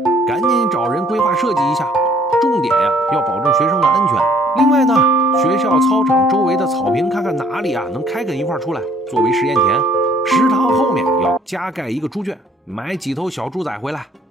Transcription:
\new Staff \with { instrumentName = "Celesta" } { \time 6/8 \key f \major \tempo 4. = 53 << { a''8 d'''4 c'''8 bes''8 a''8 | bes''8 e'''4 d'''8 c'''8 bes''8 | a''8 d'''4 c'''8 g''4 | f''4. r4. |
a''8 d'''4 c'''8 bes''8 a''16 f''16 | } \\ { f'8 c''8 f''8 c''8 f''8 c''8 | bes'8 d''8 g''8 d''8 g''8 d''8 | c'8 c''8 <c'' f''>8 c'8 c''8 <c'' e''>8 | f'8 a'8 c''8 a'8 c''8 a'8 |
f'8 <a' c''>8 <a' c''>8 c'8 <a' c''>8 <a' c''>8 | } >> }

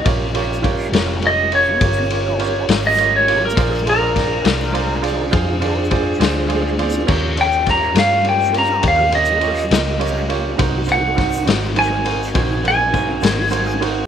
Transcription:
<<
  \new Staff \with { instrumentName = "Electric slide guitar" } { \time 12/8 \key ees \mixolydian \tempo 4. = 68 r2 ees''8 des''2~ des''16 ees''8 des''8 bes'16~ | bes'8 bes'2 r2. r8 | r8 g''8 bes''8 f''8 g''8 bes''8 f''8 ees''2 r8 | r8 ges''4. aes''4. aes''2 r8 | }
  \new Staff \with { instrumentName = "Grand piano" } { \time 12/8 \key ees \mixolydian << { r1. | r1. | r1. | r1 r4 c'''16 aes''16 ges''8 | } \\ { <f' g' bes' des''>8 <f' g' bes' des''>8 <f' g' bes' des''>8 <f' g' bes' des''>8 <f' g' bes' des''>8 <f' g' bes' des''>8 <f' g' bes' des''>8 <f' g' bes' des''>8 <f' g' bes' des''>8 <f' g' bes' des''>8 <f' g' bes' des''>8 <f' g' bes' des''>8 | <f' aes' c'' d''>8 <f' aes' c'' d''>8 <f' aes' c'' d''>8 <f' aes' c'' d''>8 <f' aes' c'' d''>8 <f' aes' c'' d''>8 <f' aes' c'' f''>8 <f' aes' c'' d''>8 <f' aes' c'' d''>8 <f' aes' c'' d''>8 <f' aes' c'' d''>8 <f' aes' c'' d''>8 | <f' g' bes' des''>8 <f' g' bes' des''>8 <f' g' bes' des''>8 <f' g' bes' des''>8 <f' g' bes' des''>8 <f' g' bes' des''>8 <f' g' bes' des''>8 <f' g' bes' des''>8 <f' g' bes' des''>8 <f' g' bes' ees''>8 <f' g' bes' des''>8 <f' g' bes' des''>8 | <ees' ges' bes' c''>8 <ees' ges' bes' c''>8 <ees' ges' bes' c''>8 <ees' ges' bes' c''>8 <ees' ges' bes' c''>8 <ees' ges' bes' c''>8 <ees' ges' bes' c''>8 <ees' ges' bes' c''>8 <ees' ges' bes' c''>8 <ees' ges' bes' c''>8 <ees' ges' bes' c''>8 <ees' ges' bes' c''>8 | } >> }
  \new Staff \with { instrumentName = "Tonewheel organ" } { \time 12/8 \key ees \mixolydian << { <des' f' g' bes'>1. | <d' f' aes' c''>1. | <des' f' g' bes'>1. | <c' ees' ges' bes'>1. | } \\ { r1. | r1. | <a ces' c' d' fes' f' g' a' ces'' c'' d''>8 r1 r4. | r1. | } >> }
  \new Staff \with { instrumentName = "Fingered electric bass" } { \clef bass \time 12/8 \key ees \mixolydian bes,,4. f,,4. g,,4. aes,,4. | bes,,4. c,4. f,4. d,4. | ees,4. g,4. ees,4. des,4. | c,4. aes,,4. bes,,4. aes,,4. | }
  \new DrumStaff \with { instrumentName = "Drums" } \drummode { \time 12/8 <bd cymr>8 cymr8 <bd cymr>8 <cymr sn>8 cymr8 cymr8 <bd cymr>8 cymr8 cymr8 <cymr sn>8 cymr8 cymr8 | <bd cymr>8 cymr8 <bd cymr sn>8 <cymr sn>8 cymr8 cymr8 <bd cymr>8 cymr8 <bd cymr>8 <cymr sn>8 cymr8 cymr8 | <cymc bd>8 cymr8 <bd cymr sn>8 <cymr sn>8 cymr8 cymr8 <bd cymr>8 cymr8 cymr8 <cymr sn>8 cymr8 cymr8 | <bd cymr>8 cymr8 <bd cymr sn>8 <cymr sn>8 cymr8 cymr8 <bd cymr>8 cymr8 <bd cymr>8 <cymr sn>8 cymr8 cymr8 | }
>>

